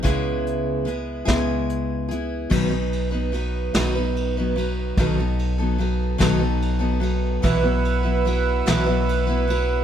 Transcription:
<<
  \new Staff \with { instrumentName = "Accordion" } { \time 6/8 \key b \mixolydian \tempo 4. = 49 r2. | r2. | r2. | <b' fis'' e'''>2. | }
  \new Staff \with { instrumentName = "Steel-string acoustic guitar" } { \time 6/8 \key b \mixolydian <cis gis b e' gis'>4 <gis b e' gis'>8 <cis gis b e' gis'>4 <b e' gis'>8 | <b, dis fis b dis' b'>16 <fis b dis' b'>8 <fis b dis' b'>16 <fis b dis' b'>8 <b, dis fis b dis' b'>16 <fis b dis' b'>8 <fis b dis' b'>16 <fis b dis' b'>8 | <b, dis fis b dis' a'>16 <fis b dis' a'>8 <fis b dis' a'>16 <fis b dis' a'>8 <b, dis fis b dis' a'>16 <fis b dis' a'>8 <fis b dis' a'>16 <fis b dis' a'>8 | <b, e fis b e' b'>16 <fis b e' b'>8 <fis b e' b'>16 <fis b e' b'>8 <b, e fis b e' b'>16 <fis b e' b'>8 <fis b e' b'>16 <fis b e' b'>8 | }
  \new Staff \with { instrumentName = "Upright bass" } { \clef bass \time 6/8 \key b \mixolydian cis,4. cis,4. | b,,4. b,,4. | b,,4. b,,4. | b,,4. b,,4. | }
  \new DrumStaff \with { instrumentName = "Drums" } \drummode { \time 6/8 <hh bd>8 hh8 hh8 <hh bd sn>8 hh8 hh8 | <cymc bd>8 cymr8 cymr8 <cymr sn>8 cymr8 cymr8 | <bd cymr>8 cymr8 cymr8 <bd cymr sn>8 cymr8 cymr8 | <bd cymr>8 cymr8 cymr8 <cymr sn>8 cymr8 cymr8 | }
>>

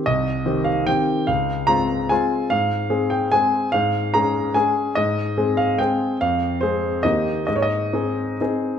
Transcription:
\new Staff \with { instrumentName = "Grand piano" } { \time 3/4 \key aes \major \tempo 4 = 145 << { ees''4. f''8 g''4 | f''4 bes''4 aes''4 | f''4. g''8 aes''4 | f''4 bes''4 aes''4 |
ees''4. f''8 g''4 | f''4 c''4 ees''4 | \tuplet 3/2 { ees''16 des''16 ees''4~ } ees''2 | } \\ { c,4 <ees c' g'>4 <ees c' g'>4 | des,4 <aes c' f'>4 <aes c' f'>4 | aes,4 <aes c' aes'>4 <aes c' aes'>4 | aes,4 <aes des' aes'>4 <aes des' aes'>4 |
aes,4 <aes c' aes'>4 <aes c' aes'>4 | f,4 <aes c' aes'>4 <ees, bes ees' g'>4 | aes,4 <c' ees' aes'>4 <c' ees' aes'>4 | } >> }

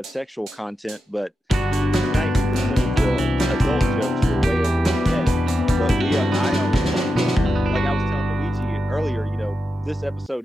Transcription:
<<
  \new Staff \with { instrumentName = "Handpan" } { \time 7/8 \key g \major \tempo 4 = 143 r2. r8 | fis'8 d'16 d'16 fis'16 b16 d'16 b8 d'16 c'16 b16 d'16 fis'16 | e'8 d'16 c'16 d'16 e'16 c'16 b8 d'16 c'16 d'16 e'16 g'16 | g'8 e'16 e'16 g'16 b16 d'16 b8 d'16 c'16 b16 d'16 fis'16 |
e'8 d'16 c'16 d'16 e'16 c'16 b8 d'16 c'16 d'16 e'16 fis'16 | <g b d'>2.~ <g b d'>8~ | <g b d'>2.~ <g b d'>8 | }
  \new Staff \with { instrumentName = "Clean electric guitar" } { \clef bass \time 7/8 \key g \major << { r2. r8 | <d b d' fis'>4 b8 d'2 | e'4 g8 c'2 | g'4 g8 b4. g8 |
e'16 fis'8. b8 d'4. b8 | <d b d' fis'>2.~ <d b d' fis'>8~ | <d b d' fis'>2.~ <d b d' fis'>8 | } \\ { r2. r8 | g,8 d4. g,8 a,8 b,8 | c8 e4. b,8 c8 d8 | e,8 e4. b,8 e4 |
g,8 d4. g,8 d4 | g,2.~ g,8~ | g,2.~ g,8 | } >> }
  \new Staff \with { instrumentName = "Fingered electric bass" } { \clef bass \time 7/8 \key g \major r2. r8 | g,,4. g,8 g,,4 b,,8 | c,8 c,4 c,8 g,8 r8 b,,8 | e,4. e8 e,4 e,8 |
g,8 g,4 g,8 d,8 r8 b,8 | g,,2.~ g,,8~ | g,,2.~ g,,8 | }
  \new DrumStaff \with { instrumentName = "Drums" } \drummode { \time 7/8 hh4 hh4 hh4. | <hh bd>8 hh8 <hh sn>8 <hh bd>8 <hh bd>8 <hh sn>8 <hh bd sn>8 | <hh bd>8 hh8 <hh sn>8 <hh bd>8 <hh bd>8 hh8 <hh bd>8 | <hh bd>8 hh8 <hh sn>8 <hh bd sn>8 <hh bd>8 hh8 <hh bd>8 |
<hh bd>8 sn8 sn16 sn16 sn8 <bd sn>16 sn16 sn8 sn16 sn16 | <bd tomfh>4 r4 r4. | r4 r4 r4. | }
>>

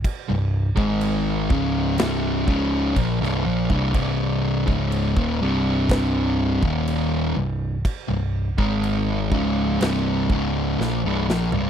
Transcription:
<<
  \new Staff \with { instrumentName = "Distorted electric guitar" } { \clef bass \time 4/4 \key c \minor \tempo 4 = 62 r16 <c, g,>8 <aes, ees aes>8. <des, aes, des>8 <c, g, c>8 <des, aes, des>8 <bes, f>16 <c, g,>16 <bes, f>16 <c, g,>16 | <c, g, c>8. <des, aes, des>8 <ees, bes,>16 <c, g, c>4~ <c, g, c>16 <ees, bes, ees>8. <c, g,>8 | r16 <c, g,>8 <aes, ees aes>8. <des, aes, des>8 <c, g, c>8 <des, aes, des>8 <bes, f>16 <c, g,>16 <bes, f>16 <c, g,>16 | }
  \new Staff \with { instrumentName = "Picked electric bass" } { \clef bass \time 4/4 \key c \minor r16 c,,8 aes,,8. des,,8 c,,8 des,,8 bes,,16 c,,16 bes,,16 c,,16 | c,,8. des,,8 ees,,16 c,,4~ c,,16 ees,,8. c,,8 | r16 c,,8 aes,,8. des,,8 c,,8 des,,8 bes,,16 c,,16 bes,,16 c,,16 | }
  \new DrumStaff \with { instrumentName = "Drums" } \drummode { \time 4/4 <cymc bd>8. bd16 cymc8 bd8 <cymc sn>8 bd8 <cymc bd>16 sn8 bd16 | <cymc bd>8. bd16 cymc16 bd8. <cymc bd sn>8. bd16 cymc4 | <cymc bd>8. bd16 cymc8 bd8 <cymc sn>8 bd8 sn8 sn16 tomfh16 | }
>>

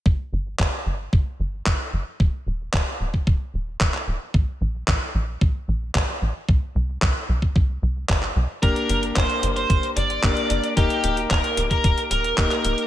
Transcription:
<<
  \new Staff \with { instrumentName = "Lead electric guitar" } { \time 4/4 \key g \minor \tempo 4 = 112 r1 | r1 | r1 | r1 |
bes'8. r16 c''8 r16 c''8 r16 d''4~ d''16 r16 | g'8. r16 bes'8 r16 bes'8 r16 bes'4~ bes'16 r16 | }
  \new Staff \with { instrumentName = "Electric grand piano" } { \time 4/4 \key g \minor r1 | r1 | r1 | r1 |
<bes d' g' bes'>2. <bes d' g' bes'>4 | <bes ees' g' bes'>2. <bes ees' g' bes'>4 | }
  \new Staff \with { instrumentName = "Analog synth bass" } { \clef bass \time 4/4 \key g \minor g,,8 g,,8 g,,8 g,,8 g,,8 g,,8 g,,8 g,,8 | ees,,8 ees,,8 ees,,8 ees,,8 ees,,8 ees,,8 ees,,8 ees,,8 | bes,,8 bes,,8 bes,,8 bes,,8 bes,,8 bes,,8 bes,,8 bes,,8 | c,8 c,8 c,8 c,8 c,8 c,8 g,,8 c,8 |
g,,8 g,,8 g,,8 g,,8 g,,8 g,,8 g,,8 g,,8 | ees,,8 ees,,8 ees,,8 ees,,8 ees,,8 ees,,8 ees,,8 ees,,8 | }
  \new DrumStaff \with { instrumentName = "Drums" } \drummode { \time 4/4 bd4 <hc bd>4 bd4 <hc bd>4 | bd4 <hc bd>8. bd16 bd4 <hc bd>16 hc8. | bd4 <hc bd>4 bd4 <hc bd>4 | bd4 <hc bd>8. bd16 bd4 <hc bd>16 hc8. |
<hh bd>16 hh16 hh16 hh16 <hc hh bd>16 hh16 hh16 hh16 <hh bd>16 hh16 hh16 hh16 <hc hh bd>16 hh16 hh16 hh16 | <hh bd>16 hh16 hh16 hh16 <hc hh bd>16 hh16 hh16 <hh bd>16 <hh bd>16 hh16 hh16 hh16 <hc hh bd>16 <hc hh>16 hh16 hh16 | }
>>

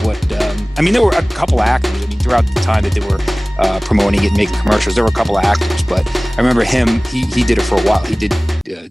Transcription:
<<
  \new Staff \with { instrumentName = "Synth texture" } { \time 4/4 \key c \minor \tempo 4 = 167 <bes'' bes'''>1~ | <bes'' bes'''>1~ | <bes'' bes'''>1~ | <bes'' bes'''>1~ |
<bes'' bes'''>1~ | <bes'' bes'''>1 | }
  \new Staff \with { instrumentName = "808-style bass" } { \clef bass \time 4/4 \key c \minor r8 g,,2.~ g,,8 | c,2~ c,8 c,8 f,4 | r8 g,,2. ees,8 | bes,,2~ bes,,8 bes,,8 ees,4 |
r8 f,,2.~ f,,8 | bes,,2~ bes,,8 bes,,8 ees,4 | }
  \new DrumStaff \with { instrumentName = "Drums" } \drummode { \time 4/4 <hh bd>16 sn16 <hh bd>16 sn16 <hh sn>16 sn16 hh8 hh16 sn16 <hh sn>16 bd16 <hh sn>16 bd16 <hh sn>8 | <hh bd>16 sn16 <hh sn>8 <hh sn>16 sn16 hh16 hh16 <hh bd>16 sn16 <hh bd>16 hh16 <hho sn>8 <hh bd>16 sn16 | <hh bd>16 sn16 <hh bd>16 sn16 <hh sn>16 sn16 hh8 <hh sn>16 sn16 <hh sn>16 bd16 <hh sn>16 bd16 <hh sn>8 | <hh bd>16 sn16 <hh sn>8 <hh sn>16 sn16 hh16 hh16 <hh bd>16 sn16 <hh bd>16 hh16 <hho sn>8 <hh sn>16 <hh sn>16 |
<hh bd>16 sn16 <hh bd>16 sn16 <hh sn>16 sn16 hh8 hh16 sn16 <hh sn>16 bd16 <hh sn>16 bd16 <hh sn>8 | <hh bd>16 sn16 <hh sn>8 <hh sn>16 sn16 <hh sn>16 <hh sn>16 <hh bd>16 sn16 <hh bd>16 hh16 <hho sn>8 <hh sn>8 | }
>>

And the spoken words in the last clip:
what um, I mean. There were a couple actors. I mean, throughout the time that they were uh, promoting it and making commercials, there were a couple of actors. But I remember him. He he did it for a while. He did uh,